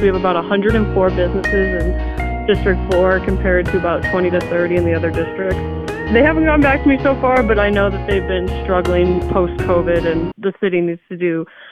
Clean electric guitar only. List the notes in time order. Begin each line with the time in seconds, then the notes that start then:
Already playing: F#3 C#4 D#4 A#4
0.14 F#3 C#4 D#4 A#4
0.70 F#3 A#3 D#4 F#4
1.07 B2 F#3 A#3 D#4 F#4
1.62 A#3 D#4 F#4
1.99 A#3 D#4 F#4
2.54 F#3 A#3 D#4 F#4
3.11 B2 F#3 A#3 D#4 F#4
3.66 E3 B3 D#4 G#4
4.02 E3 B3 D#4 G#4
4.57 B3 D#4 G#4
4.95 B3 D#4 G#4
5.50 E3 B3 D#4 G#4
6.07 E3 B3 D#4 G#4
6.61 G#3 B3 F4 G#4
6.99 C#3 G#3 B3 F4 G#4
7.56 B3 F4 G#4
7.91 B3 F4 G#4
8.47 G#3 B3 F4 G#4
9.04 C#3 G#3 B3 F4 G#4
9.60 F#3 C#4 D#4 A#4
9.98 F#3 C#4 D#4 A#4